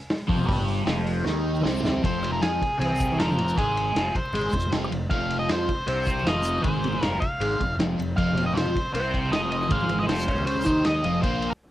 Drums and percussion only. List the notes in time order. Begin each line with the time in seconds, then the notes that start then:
0.10 snare, open hi-hat
0.29 kick, open hi-hat
0.49 kick, open hi-hat
0.68 open hi-hat
0.87 snare, open hi-hat
1.07 open hi-hat
1.26 snare
1.65 snare
1.85 snare
2.04 kick, ride
2.24 ride
2.42 snare, ride
2.62 kick, ride
2.81 ride
3.00 kick, ride
3.20 snare, ride
3.38 ride
3.58 kick, ride
3.77 ride
3.96 snare, ride
4.15 kick, ride
4.35 ride
4.53 kick, ride
4.72 snare, ride
4.92 ride
5.11 kick, ride
5.30 ride
5.49 snare, ride
5.69 kick, ride
5.87 ride
6.07 kick, ride
6.27 snare, ride
6.45 ride
6.64 kick, ride
6.84 ride
7.02 snare, ride
7.22 kick, ride
7.41 ride
7.60 kick, ride
7.80 snare, ride
7.99 ride
8.18 kick, ride
8.37 ride
8.57 snare, ride
8.76 kick, ride
8.95 ride
9.14 kick, ride
9.33 snare, ride
9.52 ride
9.71 kick, ride
9.89 ride
10.09 snare, ride
10.28 kick, ride
10.47 ride
10.66 kick, ride
10.85 snare, ride
11.04 ride
11.23 kick, ride
11.42 ride